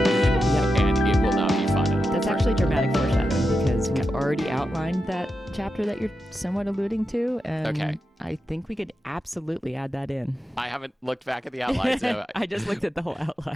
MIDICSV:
0, 0, Header, 1, 9, 480
1, 0, Start_track
1, 0, Key_signature, 0, "minor"
1, 0, Tempo, 722892
1, 515, Time_signature, 4, 2, 24, 8
1, 7562, End_track
2, 0, Start_track
2, 0, Title_t, "Synth pluck"
2, 0, Program_c, 0, 84
2, 516, Note_on_c, 0, 86, 68
2, 669, Note_on_c, 0, 91, 52
2, 825, Note_on_c, 0, 93, 51
2, 1851, Note_off_c, 0, 86, 0
2, 1956, Note_on_c, 0, 88, 61
2, 1987, Note_off_c, 0, 91, 0
2, 2125, Note_off_c, 0, 93, 0
2, 2409, Note_off_c, 0, 88, 0
2, 2915, Note_on_c, 0, 96, 69
2, 4250, Note_off_c, 0, 96, 0
2, 5076, Note_on_c, 0, 81, 79
2, 6410, Note_off_c, 0, 81, 0
2, 7562, End_track
3, 0, Start_track
3, 0, Title_t, "Ambient pad"
3, 0, Program_c, 1, 92
3, 0, Note_on_c, 1, 71, 78
3, 0, Note_on_c, 1, 76, 77
3, 0, Note_on_c, 1, 79, 73
3, 498, Note_off_c, 1, 71, 0
3, 517, Note_on_c, 1, 70, 86
3, 2169, Note_off_c, 1, 79, 0
3, 2179, Note_off_c, 1, 70, 0
3, 2197, Note_on_c, 1, 69, 85
3, 2197, Note_on_c, 1, 81, 76
3, 4328, Note_off_c, 1, 76, 0
3, 4334, Note_off_c, 1, 81, 0
3, 4355, Note_on_c, 1, 76, 75
3, 4355, Note_on_c, 1, 79, 79
3, 4355, Note_on_c, 1, 84, 94
3, 6250, Note_off_c, 1, 69, 0
3, 6256, Note_off_c, 1, 76, 0
3, 6256, Note_off_c, 1, 79, 0
3, 6256, Note_off_c, 1, 84, 0
3, 7562, End_track
4, 0, Start_track
4, 0, Title_t, "Nylon-string guitar"
4, 0, Program_c, 2, 24
4, 1836, Note_on_c, 2, 76, 80
4, 1950, Note_off_c, 2, 76, 0
4, 1956, Note_on_c, 2, 74, 85
4, 2069, Note_off_c, 2, 74, 0
4, 2077, Note_on_c, 2, 72, 90
4, 2195, Note_off_c, 2, 72, 0
4, 2195, Note_on_c, 2, 71, 81
4, 2309, Note_off_c, 2, 71, 0
4, 2316, Note_on_c, 2, 69, 79
4, 3009, Note_off_c, 2, 69, 0
4, 7562, End_track
5, 0, Start_track
5, 0, Title_t, "Alto saxophone"
5, 0, Program_c, 3, 65
5, 0, Note_on_c, 3, 71, 121
5, 238, Note_on_c, 3, 66, 67
5, 248, Note_off_c, 3, 71, 0
5, 286, Note_on_c, 3, 67, 88
5, 296, Note_off_c, 3, 66, 0
5, 1001, Note_off_c, 3, 67, 0
5, 2927, Note_on_c, 3, 67, 100
5, 3145, Note_off_c, 3, 67, 0
5, 3167, Note_on_c, 3, 69, 102
5, 3385, Note_off_c, 3, 69, 0
5, 3408, Note_on_c, 3, 72, 126
5, 3888, Note_on_c, 3, 71, 113
5, 3898, Note_off_c, 3, 72, 0
5, 4368, Note_on_c, 3, 69, 109
5, 4378, Note_off_c, 3, 71, 0
5, 5802, Note_off_c, 3, 69, 0
5, 7562, End_track
6, 0, Start_track
6, 0, Title_t, "Tine electric piano"
6, 0, Program_c, 4, 4
6, 0, Control_c, 4, 64, 127
6, 0, Note_on_c, 4, 55, 79
6, 0, Note_on_c, 4, 59, 66
6, 0, Note_on_c, 4, 62, 66
6, 0, Note_on_c, 4, 64, 84
6, 0, Note_on_c, 4, 66, 66
6, 0, Note_on_c, 4, 67, 85
6, 461, Note_off_c, 4, 55, 0
6, 463, Note_off_c, 4, 59, 0
6, 465, Note_off_c, 4, 62, 0
6, 489, Note_off_c, 4, 67, 0
6, 509, Note_on_c, 4, 55, 81
6, 513, Note_on_c, 4, 58, 72
6, 517, Note_on_c, 4, 62, 68
6, 522, Note_off_c, 4, 64, 0
6, 522, Note_on_c, 4, 64, 86
6, 524, Control_c, 4, 64, 0
6, 527, Note_off_c, 4, 66, 0
6, 642, Control_c, 4, 64, 127
6, 846, Note_off_c, 4, 55, 0
6, 848, Note_off_c, 4, 58, 0
6, 850, Note_off_c, 4, 62, 0
6, 852, Note_off_c, 4, 64, 0
6, 870, Note_on_c, 4, 55, 95
6, 875, Note_on_c, 4, 58, 82
6, 878, Note_on_c, 4, 62, 83
6, 882, Note_on_c, 4, 67, 107
6, 1652, Note_off_c, 4, 55, 0
6, 1654, Note_off_c, 4, 58, 0
6, 1656, Note_off_c, 4, 62, 0
6, 1658, Note_off_c, 4, 67, 0
6, 1709, Note_on_c, 4, 55, 88
6, 1714, Note_on_c, 4, 58, 82
6, 1718, Note_on_c, 4, 62, 77
6, 1723, Note_on_c, 4, 67, 97
6, 2180, Note_off_c, 4, 55, 0
6, 2188, Note_on_c, 4, 55, 95
6, 2193, Note_on_c, 4, 57, 97
6, 2195, Note_off_c, 4, 58, 0
6, 2197, Note_off_c, 4, 62, 0
6, 2198, Note_on_c, 4, 60, 91
6, 2199, Note_off_c, 4, 67, 0
6, 2201, Note_on_c, 4, 64, 112
6, 2204, Control_c, 4, 64, 0
6, 2313, Control_c, 4, 64, 127
6, 2748, Note_off_c, 4, 55, 0
6, 2750, Note_off_c, 4, 57, 0
6, 2753, Note_off_c, 4, 60, 0
6, 2755, Note_off_c, 4, 64, 0
6, 2791, Note_on_c, 4, 55, 78
6, 2795, Note_on_c, 4, 57, 74
6, 2800, Note_on_c, 4, 60, 75
6, 2804, Note_on_c, 4, 65, 91
6, 3572, Note_off_c, 4, 55, 0
6, 3574, Note_off_c, 4, 57, 0
6, 3577, Note_off_c, 4, 60, 0
6, 3579, Note_off_c, 4, 65, 0
6, 3629, Note_on_c, 4, 55, 71
6, 3635, Note_on_c, 4, 57, 65
6, 3639, Note_on_c, 4, 60, 67
6, 3644, Note_on_c, 4, 64, 88
6, 4300, Note_off_c, 4, 55, 0
6, 4303, Note_off_c, 4, 57, 0
6, 4305, Note_off_c, 4, 60, 0
6, 4307, Note_off_c, 4, 64, 0
6, 4350, Note_on_c, 4, 55, 75
6, 4355, Note_on_c, 4, 59, 76
6, 4359, Note_on_c, 4, 60, 68
6, 4363, Control_c, 4, 64, 0
6, 4364, Note_on_c, 4, 64, 88
6, 4475, Control_c, 4, 64, 127
6, 4687, Note_off_c, 4, 55, 0
6, 4689, Note_off_c, 4, 59, 0
6, 4691, Note_off_c, 4, 60, 0
6, 4693, Note_off_c, 4, 64, 0
6, 4709, Note_on_c, 4, 55, 81
6, 4714, Note_on_c, 4, 59, 71
6, 4717, Note_on_c, 4, 60, 75
6, 4722, Note_on_c, 4, 67, 88
6, 5491, Note_off_c, 4, 55, 0
6, 5493, Note_off_c, 4, 59, 0
6, 5495, Note_off_c, 4, 60, 0
6, 5498, Note_off_c, 4, 67, 0
6, 5548, Note_on_c, 4, 55, 88
6, 5553, Note_on_c, 4, 59, 82
6, 5558, Note_on_c, 4, 60, 79
6, 5562, Note_on_c, 4, 64, 95
6, 6220, Note_off_c, 4, 55, 0
6, 6222, Note_off_c, 4, 59, 0
6, 6224, Note_off_c, 4, 60, 0
6, 6226, Note_off_c, 4, 64, 0
6, 6285, Control_c, 4, 64, 0
6, 7562, End_track
7, 0, Start_track
7, 0, Title_t, "Fingered electric bass"
7, 0, Program_c, 5, 33
7, 158, Note_on_c, 5, 35, 92
7, 261, Note_off_c, 5, 35, 0
7, 278, Note_on_c, 5, 35, 99
7, 485, Note_off_c, 5, 35, 0
7, 517, Note_on_c, 5, 36, 100
7, 829, Note_off_c, 5, 36, 0
7, 1118, Note_on_c, 5, 31, 94
7, 1325, Note_off_c, 5, 31, 0
7, 1717, Note_on_c, 5, 36, 95
7, 1820, Note_off_c, 5, 36, 0
7, 1837, Note_on_c, 5, 48, 100
7, 1940, Note_off_c, 5, 48, 0
7, 1958, Note_on_c, 5, 36, 101
7, 2165, Note_off_c, 5, 36, 0
7, 2198, Note_on_c, 5, 29, 109
7, 2718, Note_off_c, 5, 29, 0
7, 3039, Note_on_c, 5, 36, 91
7, 3246, Note_off_c, 5, 36, 0
7, 3637, Note_on_c, 5, 29, 98
7, 3845, Note_off_c, 5, 29, 0
7, 3997, Note_on_c, 5, 33, 98
7, 4101, Note_off_c, 5, 33, 0
7, 4120, Note_on_c, 5, 31, 87
7, 4326, Note_off_c, 5, 31, 0
7, 4357, Note_on_c, 5, 33, 107
7, 4669, Note_off_c, 5, 33, 0
7, 4959, Note_on_c, 5, 40, 95
7, 5166, Note_off_c, 5, 40, 0
7, 5559, Note_on_c, 5, 33, 91
7, 5662, Note_off_c, 5, 33, 0
7, 5680, Note_on_c, 5, 45, 101
7, 5782, Note_off_c, 5, 45, 0
7, 5800, Note_on_c, 5, 33, 88
7, 6006, Note_off_c, 5, 33, 0
7, 6039, Note_on_c, 5, 31, 99
7, 6142, Note_off_c, 5, 31, 0
7, 7562, End_track
8, 0, Start_track
8, 0, Title_t, "Muted fingered electric bass strokes"
8, 999, Note_on_c, 9, 29, 52
8, 1065, Note_off_c, 9, 29, 0
8, 2919, Note_on_c, 9, 29, 54
8, 2985, Note_off_c, 9, 29, 0
8, 4839, Note_on_c, 9, 29, 54
8, 4906, Note_off_c, 9, 29, 0
8, 7562, End_track
9, 0, Start_track
9, 0, Title_t, "Drums"
9, 35, Note_on_c, 9, 42, 70
9, 37, Note_on_c, 9, 38, 106
9, 101, Note_off_c, 9, 42, 0
9, 103, Note_off_c, 9, 38, 0
9, 156, Note_on_c, 9, 36, 100
9, 157, Note_on_c, 9, 42, 56
9, 222, Note_off_c, 9, 36, 0
9, 223, Note_off_c, 9, 42, 0
9, 274, Note_on_c, 9, 46, 68
9, 341, Note_off_c, 9, 46, 0
9, 515, Note_on_c, 9, 36, 114
9, 515, Note_on_c, 9, 42, 72
9, 581, Note_off_c, 9, 42, 0
9, 582, Note_off_c, 9, 36, 0
9, 636, Note_on_c, 9, 42, 59
9, 702, Note_off_c, 9, 42, 0
9, 755, Note_on_c, 9, 36, 93
9, 756, Note_on_c, 9, 42, 72
9, 822, Note_off_c, 9, 36, 0
9, 822, Note_off_c, 9, 42, 0
9, 876, Note_on_c, 9, 42, 47
9, 943, Note_off_c, 9, 42, 0
9, 991, Note_on_c, 9, 42, 76
9, 994, Note_on_c, 9, 38, 127
9, 1057, Note_off_c, 9, 42, 0
9, 1060, Note_off_c, 9, 38, 0
9, 1115, Note_on_c, 9, 42, 51
9, 1182, Note_off_c, 9, 42, 0
9, 1233, Note_on_c, 9, 42, 67
9, 1300, Note_off_c, 9, 42, 0
9, 1354, Note_on_c, 9, 42, 47
9, 1421, Note_off_c, 9, 42, 0
9, 1478, Note_on_c, 9, 42, 69
9, 1544, Note_off_c, 9, 42, 0
9, 1592, Note_on_c, 9, 42, 53
9, 1595, Note_on_c, 9, 36, 109
9, 1658, Note_off_c, 9, 42, 0
9, 1661, Note_off_c, 9, 36, 0
9, 1713, Note_on_c, 9, 42, 76
9, 1715, Note_on_c, 9, 36, 106
9, 1779, Note_off_c, 9, 42, 0
9, 1781, Note_off_c, 9, 36, 0
9, 1954, Note_on_c, 9, 42, 67
9, 1956, Note_on_c, 9, 38, 114
9, 2020, Note_off_c, 9, 42, 0
9, 2023, Note_off_c, 9, 38, 0
9, 2075, Note_on_c, 9, 36, 95
9, 2076, Note_on_c, 9, 42, 54
9, 2142, Note_off_c, 9, 36, 0
9, 2142, Note_off_c, 9, 42, 0
9, 2195, Note_on_c, 9, 46, 69
9, 2261, Note_off_c, 9, 46, 0
9, 2435, Note_on_c, 9, 36, 119
9, 2435, Note_on_c, 9, 42, 73
9, 2502, Note_off_c, 9, 36, 0
9, 2502, Note_off_c, 9, 42, 0
9, 2556, Note_on_c, 9, 42, 56
9, 2623, Note_off_c, 9, 42, 0
9, 2675, Note_on_c, 9, 36, 101
9, 2676, Note_on_c, 9, 42, 69
9, 2742, Note_off_c, 9, 36, 0
9, 2743, Note_off_c, 9, 42, 0
9, 2797, Note_on_c, 9, 42, 49
9, 2864, Note_off_c, 9, 42, 0
9, 2912, Note_on_c, 9, 42, 77
9, 2915, Note_on_c, 9, 38, 126
9, 2978, Note_off_c, 9, 42, 0
9, 2981, Note_off_c, 9, 38, 0
9, 3036, Note_on_c, 9, 42, 51
9, 3103, Note_off_c, 9, 42, 0
9, 3154, Note_on_c, 9, 42, 70
9, 3220, Note_off_c, 9, 42, 0
9, 3276, Note_on_c, 9, 42, 48
9, 3342, Note_off_c, 9, 42, 0
9, 3399, Note_on_c, 9, 42, 69
9, 3465, Note_off_c, 9, 42, 0
9, 3513, Note_on_c, 9, 42, 55
9, 3516, Note_on_c, 9, 36, 105
9, 3579, Note_off_c, 9, 42, 0
9, 3582, Note_off_c, 9, 36, 0
9, 3634, Note_on_c, 9, 42, 76
9, 3636, Note_on_c, 9, 36, 102
9, 3701, Note_off_c, 9, 42, 0
9, 3702, Note_off_c, 9, 36, 0
9, 3875, Note_on_c, 9, 42, 66
9, 3877, Note_on_c, 9, 38, 113
9, 3941, Note_off_c, 9, 42, 0
9, 3944, Note_off_c, 9, 38, 0
9, 3995, Note_on_c, 9, 36, 100
9, 3997, Note_on_c, 9, 42, 58
9, 4062, Note_off_c, 9, 36, 0
9, 4063, Note_off_c, 9, 42, 0
9, 4115, Note_on_c, 9, 46, 73
9, 4181, Note_off_c, 9, 46, 0
9, 4355, Note_on_c, 9, 36, 107
9, 4356, Note_on_c, 9, 42, 72
9, 4422, Note_off_c, 9, 36, 0
9, 4422, Note_off_c, 9, 42, 0
9, 4476, Note_on_c, 9, 42, 57
9, 4477, Note_on_c, 9, 37, 98
9, 4543, Note_off_c, 9, 37, 0
9, 4543, Note_off_c, 9, 42, 0
9, 4596, Note_on_c, 9, 36, 98
9, 4597, Note_on_c, 9, 42, 67
9, 4662, Note_off_c, 9, 36, 0
9, 4664, Note_off_c, 9, 42, 0
9, 4718, Note_on_c, 9, 42, 48
9, 4784, Note_off_c, 9, 42, 0
9, 4833, Note_on_c, 9, 42, 77
9, 4836, Note_on_c, 9, 38, 116
9, 4899, Note_off_c, 9, 42, 0
9, 4902, Note_off_c, 9, 38, 0
9, 4957, Note_on_c, 9, 42, 51
9, 5023, Note_off_c, 9, 42, 0
9, 5074, Note_on_c, 9, 46, 53
9, 5076, Note_on_c, 9, 42, 41
9, 5141, Note_off_c, 9, 46, 0
9, 5142, Note_off_c, 9, 42, 0
9, 5156, Note_on_c, 9, 42, 56
9, 5200, Note_on_c, 9, 37, 63
9, 5222, Note_off_c, 9, 42, 0
9, 5237, Note_on_c, 9, 42, 70
9, 5267, Note_off_c, 9, 37, 0
9, 5303, Note_off_c, 9, 42, 0
9, 5320, Note_on_c, 9, 42, 72
9, 5386, Note_off_c, 9, 42, 0
9, 5433, Note_on_c, 9, 42, 56
9, 5500, Note_off_c, 9, 42, 0
9, 5554, Note_on_c, 9, 42, 75
9, 5621, Note_off_c, 9, 42, 0
9, 5795, Note_on_c, 9, 42, 65
9, 5798, Note_on_c, 9, 38, 105
9, 5862, Note_off_c, 9, 42, 0
9, 5864, Note_off_c, 9, 38, 0
9, 5917, Note_on_c, 9, 42, 56
9, 5983, Note_off_c, 9, 42, 0
9, 6035, Note_on_c, 9, 46, 67
9, 6036, Note_on_c, 9, 42, 57
9, 6101, Note_off_c, 9, 46, 0
9, 6102, Note_off_c, 9, 42, 0
9, 6115, Note_on_c, 9, 42, 53
9, 6182, Note_off_c, 9, 42, 0
9, 6195, Note_on_c, 9, 42, 57
9, 6262, Note_off_c, 9, 42, 0
9, 7562, End_track
0, 0, End_of_file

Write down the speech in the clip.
Mm-hmm. Yep. and it will not be fun at all. that's actually anyone. dramatic foreshadowing because we've already outlined that chapter that you're somewhat alluding to, and Okay. I think we could absolutely add that in. I haven't looked back at the outline, so I just looked at the whole outline.